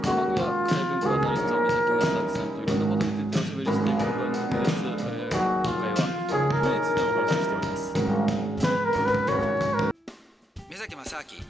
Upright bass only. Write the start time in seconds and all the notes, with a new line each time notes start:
0.04 D#2
1.03 C#2
1.36 A#1
2.02 D#2
2.68 G#1
3.68 G#1
4.01 A#1
5.00 A#1
5.31 D#2
6.32 C#2
6.64 A#1
7.30 D#2
7.95 G#1
8.95 G#1
9.28 G#1
9.48 G#1
9.61 G#2